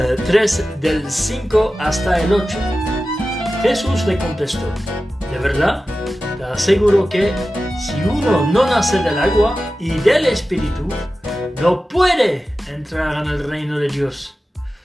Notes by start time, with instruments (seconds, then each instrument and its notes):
Already playing: upright bass C2
0.18 upright bass D#2, steel-string acoustic guitar B2 D#3 F#3 B3 D#4 F#4 B4
0.51 upright bass E2, steel-string acoustic guitar E3 G3 B3 D4 E4 G4 B4
0.84 upright bass F#1, steel-string acoustic guitar E3 G3 B3 D4 E4 G4 B4
1.04 steel-string acoustic guitar B3 D4 G4
1.17 upright bass G1, steel-string acoustic guitar E3 G3 B3 D4 E4 G4 B4
1.51 upright bass A1, steel-string acoustic guitar E3 G3 B3 D4 E4 G4 B4
1.72 clarinet F#3, violin D5
1.85 upright bass B1, steel-string acoustic guitar B2 D#3 F#3 A3 B3 D#4 F#4 A4, clarinet F#3, violin D#5
2.05 clarinet G3, violin E5
2.18 steel-string acoustic guitar B2 D#3 F#3 A3 B3 D#4 F#4 A4, clarinet F#3, violin D#5
2.52 upright bass C2, steel-string acoustic guitar B2 D#3 F#3 A3 B3 D#4 F#4 A4, clarinet A3, violin F#5
2.72 clarinet D#4, violin A5
2.85 upright bass B1, steel-string acoustic guitar B2 D#3 F#3 A3 B3 D#4 F#4 A4
3.05 clarinet D#4, violin B5
3.19 upright bass A1, steel-string acoustic guitar E3 A3 C4 F4 A4, clarinet C4, violin G5
3.38 clarinet A3, violin F5
3.53 steel-string acoustic guitar E3 A3 C4 F4 A4
3.73 clarinet A3, violin E5
3.86 upright bass F2, steel-string acoustic guitar E3 A3 C4 F4 A4
4.19 steel-string acoustic guitar E3 A3 C4 F4 A4
4.53 upright bass F#1, steel-string acoustic guitar C#3 E3 F#3 A#3 C#4 E4 F#4 A#4
4.86 steel-string acoustic guitar C#3 E3 F#3 A#3 C#4 E4 F#4 A#4
5.20 upright bass C#2, steel-string acoustic guitar C#3 E3 F#3 A#3 C#4 E4 F#4 A#4
5.54 steel-string acoustic guitar C#3 E3 F#3 A#3 C#4 E4 F#4 A#4
5.87 upright bass B1, steel-string acoustic guitar B2 D#3 F#3 B3 D#4 F#4 B4
6.21 steel-string acoustic guitar B2 D#3 F#3 B3 D#4 F#4 B4
6.54 upright bass F#2, steel-string acoustic guitar B2 D#3 F#3 B3 D#4 F#4 B4
6.88 steel-string acoustic guitar B2 D#3 F#3 B3 D#4 F#4 B4
7.09 clarinet F#3, violin D#5
7.21 upright bass B1, steel-string acoustic guitar B2 D#3 F#3 B3 D#4 F#4 B4
7.43 clarinet G3, violin E5
7.54 steel-string acoustic guitar B2 D#3 F#3 B3 D#4 F#4 B4, clarinet B3, violin F#5
7.88 upright bass F#2, steel-string acoustic guitar B2 D#3 F#3 B3 D#4 F#4 B4, clarinet F#3, violin D#5
8.09 clarinet A3, violin F#5
8.21 steel-string acoustic guitar B2 D#3 F#3 B3 D#4 F#4 B4, clarinet D#4, violin A5
8.55 upright bass E2, steel-string acoustic guitar E3 B3 D4 G#4 B4, clarinet B3, violin G#5
8.89 steel-string acoustic guitar E3 B3 D4 G#4 B4
9.08 clarinet D4, violin B5
9.22 upright bass B1, steel-string acoustic guitar E3 B3 D4 G#4 B4
9.56 steel-string acoustic guitar E3 B3 D4 G#4 B4
9.89 upright bass A1, steel-string acoustic guitar E3 G3 C4 E4 A4
10.23 steel-string acoustic guitar E3 G3 C4 E4 A4
10.56 upright bass E1, steel-string acoustic guitar E3 G3 C4 E4 A4
10.89 steel-string acoustic guitar E3 G3 C4 E4 A4
11.24 upright bass B1, steel-string acoustic guitar B2 D#3 F#3 B3 D#4 F#4 B4
11.57 steel-string acoustic guitar B2 D#3 F#3 B3 D#4 F#4 B4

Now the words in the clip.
3 eh, del 5 hasta el 8. Jesús le contestó, de verdad, te aseguro que si uno no nace del agua y del espíritu, no puede entrar en el reino de Dios.